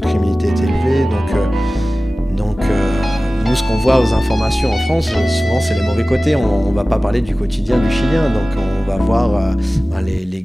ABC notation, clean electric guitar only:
X:1
M:6/8
L:1/16
Q:3/8=47
K:Elyd
V:1 name="Clean electric guitar"
z2 [=A,F] [B,G] [C=A] [=DB] [Ec] [DB]4- [DB] | z12 | z12 | z12 |]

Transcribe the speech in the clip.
de criminalité est élevé, donc donc, euh, nous, ce qu'on voit aux informations en France, souvent, c'est les mauvais côtés. On ne va pas parler du quotidien du Chilien. Donc, on va voir euh, ben, les,